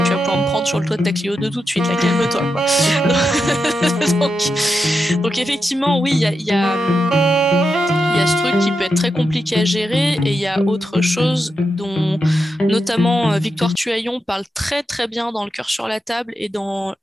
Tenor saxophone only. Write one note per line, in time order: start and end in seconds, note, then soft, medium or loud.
0.00 0.16 A#3 loud
0.15 0.25 C#4 medium
0.27 0.73 C#4 medium
1.79 2.51 A#3 medium
2.57 2.79 C#4 loud
2.83 2.97 D#4 medium
2.96 3.33 C#4 loud
3.31 3.99 A#3 medium
3.97 5.62 G#3 medium
6.63 7.10 A#3 medium
7.11 7.64 C#4 loud
7.63 7.76 D#4 loud
7.75 7.89 F4 loud
7.89 8.87 F4 loud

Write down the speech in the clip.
que tu vas pouvoir me prendre sur le toit de ta Clio de tout de suite. La calme-toi, quoi. donc, donc, effectivement, oui, il y a, y a il y a ce truc qui peut être très compliqué à gérer et il y a autre chose dont notamment Victoire Tuaillon parle très très bien dans Le cœur sur la table et dans,